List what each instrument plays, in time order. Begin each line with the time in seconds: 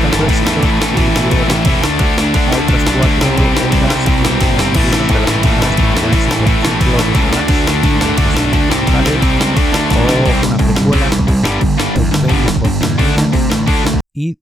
Already playing: distorted electric guitar A2 E3
0.10 picked electric bass G1, distorted electric guitar A2 E3 A3, snare
0.28 picked electric bass A1, distorted electric guitar A2 E3 A3, kick, ride
0.45 picked electric bass E2, distorted electric guitar A2 E3 A3, snare
0.62 picked electric bass A1, distorted electric guitar A2 E3 A3, kick, ride
0.80 picked electric bass A1, distorted electric guitar A2 E3 A3, snare
0.96 picked electric bass A1, distorted electric guitar A2 E3 A3, kick, ride
1.14 picked electric bass A1, distorted electric guitar A2 E3 A3, snare
1.30 picked electric bass A1, distorted electric guitar A2 E3 A3, kick, ride
1.48 picked electric bass A1, distorted electric guitar A2 E3 A3, snare
1.65 picked electric bass E1, distorted electric guitar A2 E3 A3, kick, ride
1.83 picked electric bass D2, distorted electric guitar D3 A3 D4, snare
1.99 picked electric bass D2, distorted electric guitar D3 A3 D4, kick, ride
2.18 distorted electric guitar D3 A3 D4, snare
2.34 picked electric bass D3, distorted electric guitar D3 A3 D4, kick, ride
2.51 picked electric bass D2, distorted electric guitar D3 A3 D4, snare
2.68 picked electric bass D2, distorted electric guitar D3 A3 D4, kick, ride
2.86 picked electric bass B1, distorted electric guitar D3 A3 D4, snare
3.02 picked electric bass D2, distorted electric guitar D3 A3 D4, kick, ride
3.21 picked electric bass C2, distorted electric guitar C3 G3 C4, snare
3.37 picked electric bass C2, distorted electric guitar C3 G3 C4, kick, ride
3.53 picked electric bass C2, distorted electric guitar C3 G3 C4, snare
3.71 picked electric bass C2, distorted electric guitar C3 G3 C4, kick, ride
3.87 picked electric bass C2, distorted electric guitar C3 G3 C4, snare
4.06 picked electric bass C2, distorted electric guitar C3 G3 C4, kick, ride
4.24 picked electric bass C2, distorted electric guitar C3 G3 C4, snare
4.40 picked electric bass G1, distorted electric guitar C3 G3 C4, kick, snare, ride
4.58 picked electric bass G1, distorted electric guitar C3 G3 C4, snare
4.74 picked electric bass A1, distorted electric guitar A2 E3 A3, kick, crash
4.93 distorted electric guitar A2 E3 A3, snare
5.09 distorted electric guitar A2 E3 A3, picked electric bass A2, kick, ride
5.27 picked electric bass A1, distorted electric guitar A2 E3 A3, snare
5.43 picked electric bass A1, distorted electric guitar A2 E3 A3, kick, ride
5.61 picked electric bass G1, distorted electric guitar A2 E3 A3, snare
5.77 picked electric bass A1, distorted electric guitar A2 E3 A3, kick, ride
5.94 picked electric bass E2, distorted electric guitar A2 E3 A3, snare
6.12 picked electric bass A1, distorted electric guitar A2 E3 A3, kick, ride
6.28 picked electric bass A1, distorted electric guitar A2 E3 A3, snare
6.46 picked electric bass A1, distorted electric guitar A2 E3 A3, kick, ride
6.62 picked electric bass A1, distorted electric guitar A2 E3 A3, snare
6.80 picked electric bass A1, distorted electric guitar A2 E3 A3, kick, ride
6.97 picked electric bass A1, distorted electric guitar A2 E3 A3, snare
7.14 picked electric bass C#2, distorted electric guitar A2 E3 A3, kick, ride
7.31 picked electric bass D2, distorted electric guitar D3 A3 D4, snare
7.48 picked electric bass D2, distorted electric guitar D3 A3 D4, kick, ride
7.67 distorted electric guitar D3 A3 D4, snare
7.83 picked electric bass D3, distorted electric guitar D3 A3 D4, kick, ride
8.01 picked electric bass D2, distorted electric guitar D3 A3 D4, snare
8.16 picked electric bass D2, distorted electric guitar D3 A3 D4, kick, ride
8.34 picked electric bass B1, distorted electric guitar D3 A3 D4, snare
8.53 picked electric bass D2, distorted electric guitar D3 A3 D4, kick, ride
8.69 picked electric bass C2, distorted electric guitar C3 G3 C4, snare
8.86 picked electric bass C2, distorted electric guitar C3 G3 C4, kick, ride
9.03 picked electric bass C2, distorted electric guitar C3 G3 C4, snare
9.20 picked electric bass C2, distorted electric guitar C3 G3 C4, kick, ride
9.37 picked electric bass C#2, distorted electric guitar C3 G3 C4, snare
9.55 picked electric bass D2, distorted electric guitar D3 A3 D4, kick, ride
9.72 picked electric bass D2, distorted electric guitar D3 A3 D4, snare
9.90 picked electric bass A1, distorted electric guitar D3 A3 D4, kick, snare, ride
10.07 picked electric bass B1, distorted electric guitar D3 A3 D4, snare
10.25 picked electric bass C2, distorted electric guitar C3 G3 C4, kick, crash
10.42 distorted electric guitar C3 G3, snare
10.59 picked electric bass A2, distorted electric guitar C3 G3, kick, crash
10.75 picked electric bass G1, distorted electric guitar C3 G3, snare
10.92 picked electric bass C2, distorted electric guitar C3 G3 C4, kick, crash
11.10 picked electric bass C2, distorted electric guitar C3 G3, snare
11.19 kick
11.27 picked electric bass C2, distorted electric guitar C3 G3, kick, crash
11.43 picked electric bass G1, distorted electric guitar G2 D3 G3, snare
11.60 picked electric bass G1, distorted electric guitar G2 D3, kick, crash
11.78 distorted electric guitar G2 D3 G3, snare
11.95 picked electric bass E2, distorted electric guitar G2 D3, kick, crash
12.11 picked electric bass D2, distorted electric guitar G2 D3, snare
12.28 picked electric bass G1, distorted electric guitar G2 D3 G3, kick, crash
12.46 picked electric bass G1, distorted electric guitar G2 D3, snare
12.56 kick
12.64 picked electric bass G1, distorted electric guitar G2 D3, kick, crash
12.81 picked electric bass E2, distorted electric guitar G2 D3, snare
12.98 picked electric bass D2, distorted electric guitar D3 A3 D4, kick, crash
13.14 distorted electric guitar D3 A3, snare
13.32 picked electric bass C3, distorted electric guitar D3 A3, kick, crash
13.50 picked electric bass A1, distorted electric guitar D3 A3, snare
13.66 picked electric bass D2, distorted electric guitar D3 A3 D4, kick, crash
13.84 picked electric bass D2, distorted electric guitar D3 A3, snare
13.94 kick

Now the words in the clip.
tanto éxito que dio origen a otras cuatro obras que le siguieron relacionadas, como pueden ser, por ejemplo, Smax, uno de los personajes principales, o una precuela como Top, Top 10 de 49ers, y